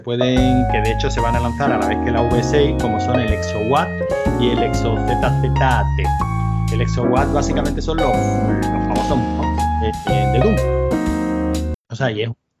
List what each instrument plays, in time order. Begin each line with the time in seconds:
0.21 grand piano D#5
0.36 upright bass G#1, grand piano C#5 F#5, kick, open hi-hat
0.69 grand piano G#5
0.85 closed hi-hat
1.18 grand piano A#5, open hi-hat
1.33 upright bass D#2, kick, open hi-hat
1.66 grand piano A#3 C#4 D#4 F#4 F#5
1.82 grand piano G#5, closed hi-hat
2.17 grand piano D#5 G#5
2.31 upright bass C2, grand piano A#3 C4 D#4 F#4, kick, open hi-hat
2.79 upright bass F#2, grand piano F#5, closed hi-hat
3.14 grand piano A4 D#5
3.28 upright bass F2, kick, open hi-hat
3.76 closed hi-hat
4.00 grand piano C5
4.09 grand piano G#4 C#5, muted upright bass stroke, open hi-hat
4.25 upright bass A#1, grand piano A3 C#4 D4 F#4, kick, open hi-hat
4.57 grand piano G#3 C4 C#4 F4 F5
4.73 upright bass G#1, closed hi-hat
4.96 grand piano F#5
5.07 grand piano G#5, open hi-hat
5.22 upright bass C#2, kick, open hi-hat
5.56 grand piano A#5
5.71 closed hi-hat
6.04 grand piano G#5, open hi-hat
6.19 upright bass A1, grand piano G5 C#6, kick, open hi-hat
6.68 closed hi-hat
7.01 grand piano G3 B3 C#4 E4, muted upright bass stroke
7.16 upright bass E1, kick, open hi-hat
7.50 grand piano G3 B3 C#4 E4
7.65 closed hi-hat
7.98 grand piano C5 F#5, open hi-hat
8.13 upright bass G#1, grand piano G3 B3 C#4 E4, kick, open hi-hat
8.46 grand piano F#3 A#3 C4 D#4
8.62 grand piano G#5, closed hi-hat
8.95 grand piano G#5, snare, ride
9.10 upright bass D#2
9.43 grand piano A#5
9.58 grand piano G#5, closed hi-hat
9.93 muted upright bass stroke, open hi-hat
10.07 upright bass C2, grand piano C5 F#5, kick, open hi-hat
10.41 grand piano D#5
10.57 grand piano F#4 C5, closed hi-hat
10.90 grand piano F#3 A#3 C4 D#4, muted upright bass stroke, open hi-hat
11.06 upright bass D#2, kick, open hi-hat
11.54 closed hi-hat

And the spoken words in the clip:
pueden, que de hecho se van a lanzar a la vez que la V6, como son el ExoWatt y el ExoZZAT. El ExoWatt básicamente son los, los famosos mods de, de Doom. O sea, y es una